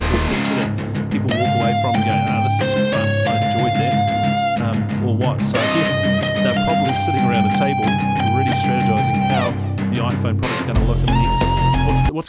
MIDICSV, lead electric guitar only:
0, 0, Header, 1, 2, 480
1, 0, Start_track
1, 0, Tempo, 652884
1, 226, Time_signature, 4, 2, 24, 8
1, 8891, End_track
2, 0, Start_track
2, 0, Title_t, "Lead electric guitar"
2, 0, Program_c, 0, 29
2, 967, Note_on_c, 0, 77, 114
2, 1431, Note_off_c, 0, 77, 0
2, 1434, Note_on_c, 0, 79, 108
2, 1920, Note_on_c, 0, 72, 97
2, 1929, Note_off_c, 0, 79, 0
2, 2152, Note_off_c, 0, 72, 0
2, 2155, Note_on_c, 0, 73, 91
2, 2401, Note_on_c, 0, 77, 93
2, 2402, Note_off_c, 0, 73, 0
2, 3331, Note_off_c, 0, 77, 0
2, 4092, Note_on_c, 0, 75, 88
2, 4535, Note_off_c, 0, 75, 0
2, 4581, Note_on_c, 0, 75, 94
2, 4816, Note_off_c, 0, 75, 0
2, 4826, Note_on_c, 0, 77, 91
2, 5059, Note_off_c, 0, 77, 0
2, 5070, Note_on_c, 0, 79, 110
2, 5541, Note_off_c, 0, 79, 0
2, 5550, Note_on_c, 0, 79, 100
2, 5780, Note_off_c, 0, 79, 0
2, 5793, Note_on_c, 0, 80, 108
2, 6021, Note_off_c, 0, 80, 0
2, 6030, Note_on_c, 0, 79, 107
2, 6237, Note_off_c, 0, 79, 0
2, 6273, Note_on_c, 0, 79, 91
2, 6942, Note_off_c, 0, 79, 0
2, 8148, Note_on_c, 0, 82, 84
2, 8635, Note_on_c, 0, 80, 97
2, 8639, Note_off_c, 0, 82, 0
2, 8891, Note_off_c, 0, 80, 0
2, 8891, End_track
0, 0, End_of_file